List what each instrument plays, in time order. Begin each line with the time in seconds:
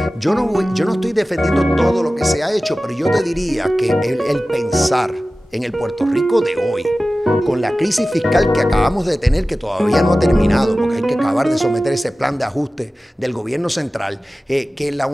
0.27 hollow-body jazz guitar G#3 G#4
0.55 hollow-body jazz guitar F#3 F#4
1.37 tonewheel organ D#2 D#3 F#3 F4 C#5
1.52 hollow-body jazz guitar C#4 C#5
1.79 hollow-body jazz guitar A#3 A#4
2.21 tonewheel organ D#2 D#3 F#3 F4 C#5
2.63 hollow-body jazz guitar D#5
2.77 hollow-body jazz guitar C#5
3.05 tonewheel organ G#2 D#3 F#3 B3 A#4, hollow-body jazz guitar A#4
3.20 hollow-body jazz guitar B4
3.49 hollow-body jazz guitar D#4
3.65 hollow-body jazz guitar F#4
3.89 tonewheel organ G#2 D#3 F#3 B3 A#4, hollow-body jazz guitar A#4
4.07 hollow-body jazz guitar B4
4.20 hollow-body jazz guitar C#5
4.35 hollow-body jazz guitar B4
4.50 hollow-body jazz guitar A#4
4.72 tonewheel organ D#2 D#3 F#3 C#4 F4, hollow-body jazz guitar F#4
5.74 hollow-body jazz guitar A#4
6.01 hollow-body jazz guitar C#4
6.16 hollow-body jazz guitar F4
6.42 hollow-body jazz guitar A#4
6.57 hollow-body jazz guitar B4
6.85 hollow-body jazz guitar A#4
7.00 hollow-body jazz guitar G#4
7.26 tonewheel organ G#2 D#3 A#3 B3 F#4, hollow-body jazz guitar F#4
7.41 hollow-body jazz guitar F4
7.69 hollow-body jazz guitar G#4
7.84 hollow-body jazz guitar B4
7.98 hollow-body jazz guitar D#5
8.12 hollow-body jazz guitar B4
8.24 tonewheel organ G#2 D#3 B3 F#4 A#4
9.79 hollow-body jazz guitar G#3 G#4
9.92 tonewheel organ D#2 D#3 F#3 C#4 F4, hollow-body jazz guitar F#3 F#4
10.22 hollow-body jazz guitar F3 F4
10.36 hollow-body jazz guitar G#3 G#4
10.62 hollow-body jazz guitar A3 A4
10.78 hollow-body jazz guitar A#3 A#4
11.03 hollow-body jazz guitar B3 B4
11.19 hollow-body jazz guitar C#4 C#5
11.44 hollow-body jazz guitar D#4 D#5
11.60 hollow-body jazz guitar F4 F5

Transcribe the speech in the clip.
Yo no, voy, yo no estoy defendiendo todo lo que se ha hecho, pero yo te diría que el pensar en el Puerto Rico de hoy, con la crisis fiscal que acabamos de tener, que todavía no ha terminado, porque hay que acabar de someter ese plan de ajuste del gobierno central, eh, que